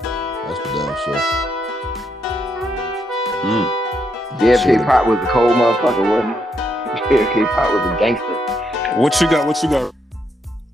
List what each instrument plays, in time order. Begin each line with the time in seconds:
0.03 cavaquinho E4 G4 B4 E5
0.34 trumpet A4
0.49 trumpet B4
0.59 cavaquinho E4 G4 B4 E5
0.88 trumpet D#5
1.13 cavaquinho E4 G4 B4 E5, trumpet E5
1.44 trumpet B4
1.68 cavaquinho E4 G4 B4 E5
2.23 cavaquinho F#4 G4 B4 E5
2.55 trumpet G4
2.76 cavaquinho F#4 G4 B4 E5
3.09 trumpet B4
3.31 trumpet G4 B4, cavaquinho G4 B4 E5
3.85 cavaquinho F#4 G4 B4 E5
4.14 cavaquinho G4 B4 E5
4.39 cavaquinho F#4 A4 C5 F#5
4.73 trumpet F#4 A4
4.93 cavaquinho F#4 A4 C5 F#5
5.24 trumpet A4 C5, cavaquinho A4 C5 F#5
5.48 cavaquinho F#4 A4 C5 F#5, trumpet A4 C5
5.78 trumpet G4 B4
6.03 cavaquinho F#4 A4 C5 F#5, trumpet F#4 A4
6.58 cavaquinho D#4 B4 D#5 F#5
6.87 trumpet F#4 A4
6.99 trumpet G4 B4
7.11 cavaquinho D#4 B4 D#5 F#5
7.41 trumpet B4 D#5
7.64 cavaquinho D#4 B4 D#5 F#5
7.92 trumpet G4 B4
8.18 cavaquinho D#4 B4 D#5 F#5, trumpet F#4 B4
8.47 cavaquinho B4 D#5 F#5
8.73 cavaquinho F#4 A4 C5 F#5
9.10 trumpet B4 D#5
9.28 cavaquinho F#4 A4 C5 F#5
9.57 trumpet A4
9.61 trumpet F#4